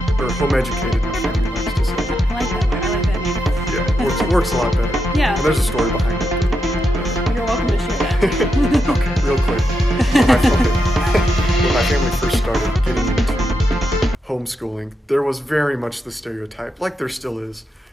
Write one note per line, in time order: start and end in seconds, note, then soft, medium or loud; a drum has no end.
0.00 11.90 F3 medium
0.00 11.90 C4 medium
0.00 11.91 C5 medium
0.00 11.91 C6 medium
0.00 riser medium
0.08 0.11 F3 medium
0.08 0.28 A4 loud
0.08 kick loud
0.08 closed hi-hat medium
0.19 0.26 F1 medium
0.19 0.26 F3 loud
0.19 closed hi-hat soft
0.19 high bongo soft
0.29 0.37 F1 loud
0.29 0.32 F3 loud
0.29 open hi-hat loud
0.40 0.47 F1 medium
0.40 0.45 F3 medium
0.40 0.59 A4 loud
0.50 0.55 F3 medium
0.50 kick loud
0.50 closed hi-hat medium
0.50 high bongo medium
0.61 0.68 F1 medium
0.61 0.64 A3 medium
0.61 closed hi-hat soft
0.71 0.79 F1 loud
0.71 0.74 F3 medium
0.71 0.91 F4 medium
0.71 open hi-hat loud
0.82 0.89 F1 medium
0.82 0.87 F#3 medium
0.92 0.95 F#4 loud
0.92 kick loud
0.92 closed hi-hat medium
0.92 high bongo soft
1.03 1.11 F1 medium
1.03 1.10 F3 medium
1.03 1.69 E4 loud
1.03 closed hi-hat soft
1.14 1.21 F1 loud
1.14 1.18 F#4 medium
1.14 open hi-hat loud
1.24 1.32 F#1 medium
1.24 1.29 F3 medium
1.24 closed hi-hat soft
1.24 high bongo medium
1.35 1.40 F3 medium
1.35 kick loud
1.35 closed hi-hat medium
1.45 1.53 F1 medium
1.45 1.48 A3 medium
1.45 closed hi-hat soft
1.56 1.63 F1 loud
1.56 1.61 F3 medium
1.56 open hi-hat loud
1.66 1.74 F1 medium
1.66 1.69 A3 medium
1.66 closed hi-hat soft
1.66 high bongo soft
1.77 1.80 F3 medium
1.77 1.97 A#4 loud
1.77 kick loud
1.77 closed hi-hat medium
1.88 1.95 F1 medium
1.88 1.95 F3 loud
1.88 closed hi-hat soft
1.98 2.06 F1 loud
1.98 2.01 F3 loud
1.98 open hi-hat loud
1.98 high bongo medium
2.09 2.16 F1 loud
2.09 2.14 F3 medium
2.09 2.28 A#4 medium
2.09 closed hi-hat soft
2.19 2.24 F3 medium
2.19 kick loud
2.19 closed hi-hat medium
2.30 2.37 F1 medium
2.30 2.33 A3 medium
2.30 closed hi-hat soft
2.40 2.48 F1 loud
2.40 2.43 F3 medium
2.40 2.60 A4 medium
2.40 open hi-hat loud
2.40 high bongo soft
2.51 2.58 F1 loud
2.51 2.56 F#3 medium
2.62 2.64 F#4 loud
2.62 kick loud
2.62 closed hi-hat medium
2.72 2.80 F1 medium
2.72 2.79 F3 medium
2.72 3.38 F4 loud
2.72 closed hi-hat soft
2.72 high bongo medium
2.83 2.90 F1 loud
2.83 2.88 F#4 medium
2.83 open hi-hat loud
2.93 3.01 F#1 medium
2.93 2.98 F3 medium
3.04 3.09 F3 medium
3.04 kick loud
3.04 closed hi-hat medium
3.14 3.22 F1 medium
3.14 3.17 A3 medium
3.14 closed hi-hat soft
3.14 high bongo soft
3.25 3.32 F1 loud
3.25 3.30 F3 medium
3.25 open hi-hat loud
3.35 3.43 F1 medium
3.35 3.38 A3 medium
3.35 closed hi-hat soft
3.46 3.49 F3 medium
3.46 3.66 C5 loud
3.46 kick loud
3.46 closed hi-hat medium
3.46 high bongo medium
3.57 3.64 F1 medium
3.57 3.64 F3 loud
3.57 closed hi-hat soft
3.67 3.75 F1 loud
3.67 3.70 F3 loud
3.67 open hi-hat loud
3.78 3.85 F1 medium
3.78 3.83 F3 medium
3.78 3.97 C5 loud
3.78 closed hi-hat soft
3.88 3.93 F3 medium
3.88 kick loud
3.88 closed hi-hat medium
3.88 high bongo soft
3.99 4.06 F1 medium
3.99 4.02 A3 medium
3.99 closed hi-hat soft
4.09 4.17 F1 loud
4.09 4.12 F3 medium
4.09 4.29 A#4 medium
4.09 open hi-hat loud
4.20 4.27 F1 medium
4.20 4.25 F#3 medium
4.20 closed hi-hat soft
4.20 high bongo medium
4.31 4.33 F#4 loud
4.31 kick loud
4.31 closed hi-hat medium
4.41 4.49 F1 medium
4.41 4.48 F3 medium
4.41 5.07 A4 medium
4.41 closed hi-hat soft
4.52 4.59 F1 loud
4.52 4.59 F3 loud
4.52 open hi-hat loud
4.62 4.70 F1 loud
4.62 4.70 F3 medium
4.62 closed hi-hat soft
4.62 high bongo soft
4.73 4.78 F3 medium
4.73 kick loud
4.73 closed hi-hat medium
4.83 4.91 F#1 medium
4.83 4.88 F3 loud
4.83 closed hi-hat soft
4.94 5.01 F1 loud
4.94 4.99 F#4 medium
4.94 open hi-hat loud
4.94 high bongo medium
5.04 5.12 F1 medium
5.04 5.12 F3 loud
5.15 5.18 F3 medium
5.15 5.35 F4 medium
5.15 kick loud
5.15 closed hi-hat medium
5.26 5.33 F1 medium
5.26 5.33 F3 medium
5.26 closed hi-hat soft
5.36 5.44 F1 loud
5.36 5.39 F3 medium
5.36 open hi-hat loud
5.47 5.54 F1 medium
5.47 5.52 F3 medium
5.47 5.66 F4 medium
5.47 high bongo soft
5.57 5.62 F3 medium
5.57 kick loud
5.57 closed hi-hat medium
5.68 5.75 F1 medium
5.68 5.71 A3 medium
5.68 closed hi-hat soft
5.78 5.86 F1 loud
5.78 5.81 F3 medium
5.78 5.98 E4 medium
5.78 open hi-hat loud
5.78 high bongo medium
5.89 5.96 F1 medium
5.89 5.94 F3 medium
5.89 closed hi-hat soft
6.00 6.02 F3 medium
6.00 6.19 F4 medium
6.00 kick loud
6.00 closed hi-hat medium
6.10 6.18 F1 medium
6.10 6.17 F3 loud
6.10 closed hi-hat soft
6.21 6.28 F1 loud
6.21 6.24 F3 loud
6.21 open hi-hat loud
6.21 high bongo soft
6.31 6.39 F#1 medium
6.31 6.36 F3 medium
6.31 6.51 F4 medium
6.42 6.47 F3 medium
6.42 kick loud
6.42 closed hi-hat medium
6.52 6.60 F1 medium
6.52 6.55 A3 medium
6.52 closed hi-hat soft
6.52 high bongo medium
6.63 6.70 F1 loud
6.63 6.66 F3 medium
6.63 6.82 E4 medium
6.63 open hi-hat loud
6.74 6.81 F1 medium
6.74 6.78 F3 medium
6.74 closed hi-hat soft
6.84 6.87 F3 medium
6.84 7.04 F4 loud
6.84 kick loud
6.84 closed hi-hat medium
6.95 7.02 F1 medium
6.95 7.02 F3 loud
6.95 closed hi-hat soft
6.95 high bongo soft
7.05 7.13 F1 loud
7.05 7.08 F3 loud
7.05 open hi-hat loud
7.16 7.23 F1 medium
7.16 7.21 F3 medium
7.16 7.35 F4 medium
7.16 closed hi-hat soft
7.26 7.31 F3 medium
7.26 kick loud
7.26 closed hi-hat medium
7.26 high bongo medium
7.37 7.44 F1 medium
7.37 7.40 A3 medium
7.37 closed hi-hat soft
7.47 7.55 F1 loud
7.47 7.50 F3 medium
7.47 7.67 E4 medium
7.47 open hi-hat loud
7.58 7.65 F1 loud
7.58 7.63 F3 medium
7.58 closed hi-hat soft
7.69 7.71 F3 medium
7.69 7.88 F4 loud
7.69 kick loud
7.69 closed hi-hat medium
7.69 high bongo soft
7.79 7.87 F1 medium
7.79 7.86 F3 loud
7.79 closed hi-hat soft
7.90 7.97 F1 loud
7.90 7.93 F3 loud
7.90 open hi-hat loud
8.00 8.08 F#1 medium
8.00 8.05 F3 medium
8.00 8.20 F4 medium
8.00 closed hi-hat soft
8.00 high bongo medium
8.11 8.16 F3 medium
8.11 kick loud
8.11 closed hi-hat medium
8.21 8.29 F1 medium
8.21 8.24 A3 medium
8.21 closed hi-hat soft
8.32 8.39 F1 loud
8.32 8.35 F3 medium
8.32 8.51 E4 medium
8.32 open hi-hat loud
8.43 8.50 F1 medium
8.43 8.47 F3 medium
8.43 closed hi-hat soft
8.43 high bongo soft
8.53 8.56 F3 medium
8.53 8.73 F4 loud
8.53 kick loud
8.53 closed hi-hat medium
8.64 8.71 F1 medium
8.64 8.71 F3 loud
8.64 closed hi-hat soft
8.74 8.82 F1 loud
8.74 8.77 F3 loud
8.74 kick loud
8.74 open hi-hat loud
8.74 high bongo medium
8.85 8.92 F1 medium
8.85 8.90 F3 medium
8.85 8.94 F4 medium
8.85 closed hi-hat soft
8.95 8.98 F3 medium
8.95 9.15 F4 medium
8.95 kick loud
8.95 closed hi-hat medium
9.06 9.13 F1 medium
9.06 9.13 F3 loud
9.06 closed hi-hat soft
9.16 9.24 F1 loud
9.16 9.19 F3 loud
9.16 kick loud
9.16 open hi-hat loud
9.16 high bongo soft
9.27 9.34 F1 loud
9.27 9.32 F3 medium
9.27 9.36 F4 loud
9.27 closed hi-hat soft
9.38 9.41 F3 medium
9.38 9.57 F4 loud
9.38 kick loud
9.38 closed hi-hat medium
9.48 9.56 F1 medium
9.48 9.55 F3 loud
9.48 closed hi-hat soft
9.48 high bongo medium
9.59 9.66 F1 loud
9.59 9.62 F3 loud
9.59 kick loud
9.59 open hi-hat loud
9.69 9.77 F#1 medium
9.69 9.74 F3 medium
9.69 9.78 F4 medium
9.69 closed hi-hat soft
9.80 9.83 F3 medium
9.80 9.99 F4 loud
9.80 kick loud
9.80 closed hi-hat medium
9.90 9.98 F1 medium
9.90 9.98 F3 loud
9.90 closed hi-hat soft
9.90 high bongo soft
10.01 10.08 F1 loud
10.01 10.04 F3 loud
10.01 kick loud
10.01 open hi-hat loud
10.12 10.19 F1 medium
10.12 10.16 F3 medium
10.12 10.20 F4 loud
10.12 closed hi-hat soft
10.22 10.25 F3 medium
10.22 10.42 F4 loud
10.22 kick loud
10.22 closed hi-hat medium
10.22 high bongo medium
10.33 10.40 F1 medium
10.33 10.40 F3 loud
10.33 kick medium
10.33 closed hi-hat soft
10.43 10.51 F1 loud
10.43 10.46 F3 medium
10.43 10.63 F4 loud
10.43 kick loud
10.43 open hi-hat loud
10.54 10.61 F1 medium
10.54 10.61 F3 loud
10.54 kick loud
10.54 closed hi-hat soft
10.64 10.67 F3 medium
10.64 10.84 F4 loud
10.64 kick loud
10.64 closed hi-hat medium
10.64 high bongo soft
10.75 10.82 F1 medium
10.75 10.82 F3 loud
10.75 kick medium
10.75 closed hi-hat soft
10.85 10.93 F1 loud
10.85 10.88 F3 medium
10.85 11.05 F4 loud
10.85 kick loud
10.85 open hi-hat loud
10.96 11.04 F1 medium
10.96 11.03 F3 loud
10.96 kick medium
10.96 closed hi-hat soft
10.96 high bongo medium
11.07 11.10 F3 medium
11.07 11.26 F4 loud
11.07 kick loud
11.07 closed hi-hat medium
11.07 reverse cymbal medium
11.17 11.25 F1 medium
11.17 11.24 F3 loud
11.17 kick loud
11.17 closed hi-hat soft
11.28 11.35 F1 loud
11.28 11.31 F3 medium
11.28 11.47 F4 loud
11.28 kick loud
11.28 open hi-hat loud
11.38 11.46 F1 loud
11.38 11.46 F3 loud
11.38 kick loud
11.38 closed hi-hat soft
11.38 high bongo soft
11.49 11.52 F3 medium
11.49 11.68 F4 loud
11.49 kick loud
11.49 closed hi-hat medium
11.59 11.67 F#1 medium
11.59 11.67 F3 loud
11.59 kick medium
11.59 closed hi-hat soft
11.70 11.77 F1 loud
11.70 11.73 F3 medium
11.70 11.89 F4 loud
11.70 kick loud
11.70 open hi-hat loud
11.70 high bongo medium
11.81 11.88 F1 medium
11.81 11.88 F3 loud
11.81 kick medium
11.81 closed hi-hat soft
11.91 11.94 F3 medium
11.91 14.15 F3 medium
11.91 14.15 C4 medium
11.91 12.11 F4 loud
11.91 kick loud
11.91 closed hi-hat medium
11.91 crash loud
11.96 14.15 C5 medium
12.02 12.09 F1 medium
12.02 12.09 F3 loud
12.02 open hi-hat medium
12.12 12.20 F1 loud
12.12 12.15 F3 loud
12.12 open hi-hat loud
12.23 12.30 F1 medium
12.23 12.28 F3 medium
12.23 12.42 F4 medium
12.23 closed hi-hat medium
12.23 high bongo soft
12.33 12.38 F3 medium
12.33 kick loud
12.33 snare loud
12.33 closed hi-hat medium
12.41 12.51 F1 medium
12.41 12.47 A3 medium
12.41 14.15 C6 medium
12.54 12.62 F1 loud
12.54 12.57 F3 medium
12.54 12.74 E4 loud
12.54 open hi-hat loud
12.54 high bongo medium
12.65 12.73 F1 medium
12.65 12.70 F#3 medium
12.65 closed hi-hat medium
12.76 12.79 F#4 loud
12.76 kick loud
12.76 closed hi-hat medium
12.86 12.94 F1 medium
12.86 12.93 F3 medium
12.86 13.52 C4 loud
12.97 13.04 F1 loud
12.97 13.02 F#4 medium
12.97 open hi-hat loud
12.97 high bongo soft
13.07 13.15 F1 medium
13.07 13.12 F3 medium
13.07 closed hi-hat medium
13.18 13.23 F3 medium
13.18 kick loud
13.18 snare loud
13.18 closed hi-hat medium
13.28 13.36 F#1 medium
13.28 13.31 A3 medium
13.28 high bongo medium
13.39 13.46 F1 loud
13.39 13.44 F3 medium
13.39 open hi-hat loud
13.50 13.57 F1 medium
13.50 13.52 A3 medium
13.50 closed hi-hat medium
13.60 13.63 F3 medium
13.60 13.80 A4 loud
13.60 kick loud
13.60 closed hi-hat medium
13.71 13.78 F1 medium
13.71 13.78 F3 loud
13.71 snare soft
13.71 high bongo soft
13.81 13.89 F1 loud
13.81 13.84 F3 loud
13.81 open hi-hat loud
13.92 13.99 F1 medium
13.92 13.97 F3 medium
13.92 14.11 A4 medium
13.92 closed hi-hat medium
14.02 14.07 F3 medium
14.02 kick loud
14.02 snare loud
14.02 closed hi-hat medium
14.02 high bongo medium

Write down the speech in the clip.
or home educated, my family likes to say. I like that word. I like that name. Yeah, it works works a lot better. Yeah, And there's a story behind it, but whatever. you're welcome to share that too. Okay, real quick. When my, okay, when my family first started getting into homeschooling, there was very much the stereotype, like there still is,